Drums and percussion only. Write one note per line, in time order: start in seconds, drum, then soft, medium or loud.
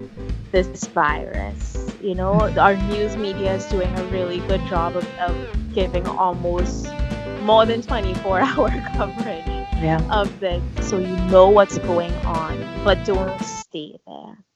0.03 closed hi-hat medium
0.18 snare soft
0.29 kick loud
0.29 closed hi-hat medium
0.43 snare soft
0.56 kick medium
0.56 closed hi-hat medium
0.82 snare loud
0.82 closed hi-hat medium
1.09 kick medium
1.09 closed hi-hat medium
1.34 kick medium
1.34 closed hi-hat medium
1.49 snare soft
1.60 kick medium
1.60 closed hi-hat medium
1.75 kick medium
1.87 snare loud
1.87 closed hi-hat medium
2.14 snare soft
2.14 closed hi-hat medium
2.40 kick loud
2.40 crash loud
2.66 closed hi-hat medium
2.80 kick medium
2.80 snare soft
2.92 snare loud
2.92 clap medium
2.92 closed hi-hat loud
3.19 snare soft
3.19 closed hi-hat medium
3.45 closed hi-hat medium
3.71 kick medium
3.71 snare soft
3.71 closed hi-hat medium
3.85 kick loud
3.97 snare loud
3.97 clap loud
3.97 closed hi-hat medium
4.23 open hi-hat medium
4.37 snare soft
4.49 kick loud
4.49 closed hi-hat medium
4.64 snare soft
4.76 kick loud
4.76 closed hi-hat medium
5.01 snare loud
5.01 clap medium
5.01 closed hi-hat loud
5.28 kick medium
5.28 closed hi-hat medium
5.54 kick medium
5.54 closed hi-hat medium
5.68 snare soft
5.80 kick medium
5.80 closed hi-hat medium
5.94 kick loud
6.06 snare loud
6.06 clap loud
6.06 closed hi-hat medium
6.32 snare soft
6.32 open hi-hat medium
6.59 kick loud
6.59 closed hi-hat medium
6.86 closed hi-hat medium
6.99 kick loud
6.99 snare soft
7.11 snare loud
7.11 clap medium
7.11 closed hi-hat loud
7.38 snare soft
7.38 open hi-hat medium
7.64 closed hi-hat loud
7.89 kick medium
7.89 snare soft
7.89 closed hi-hat medium
8.03 kick loud
8.15 snare loud
8.15 clap loud
8.15 closed hi-hat loud
8.42 open hi-hat medium
8.56 snare soft
8.68 kick loud
8.68 closed hi-hat medium
8.82 snare soft
8.93 kick loud
8.93 closed hi-hat loud
9.19 snare loud
9.19 clap medium
9.19 closed hi-hat loud
9.46 kick medium
9.46 open hi-hat soft
9.72 kick medium
9.72 closed hi-hat medium
9.87 snare soft
9.99 kick medium
9.99 closed hi-hat medium
10.13 kick loud
10.25 snare loud
10.25 clap loud
10.25 closed hi-hat loud
10.52 snare soft
10.52 open hi-hat medium
10.77 kick loud
10.77 closed hi-hat medium
11.04 closed hi-hat medium
11.18 kick medium
11.18 snare soft
11.29 snare loud
11.29 clap medium
11.29 closed hi-hat loud
11.58 snare soft
11.58 closed hi-hat medium
11.83 closed hi-hat medium
12.09 kick medium
12.09 snare soft
12.09 closed hi-hat medium
12.23 kick loud
12.35 snare loud
12.35 clap loud
12.35 closed hi-hat loud
12.61 open hi-hat medium
12.76 snare soft
12.88 kick loud
12.88 closed hi-hat loud
13.02 snare soft
13.14 kick loud
13.14 closed hi-hat medium
13.39 snare loud
13.39 clap medium
13.39 closed hi-hat loud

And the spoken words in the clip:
this virus you know, mm. our news media is doing a really good job of, of giving almost more than 24 hour coverage yeah. of this. So you know what's going on, but don't stay there.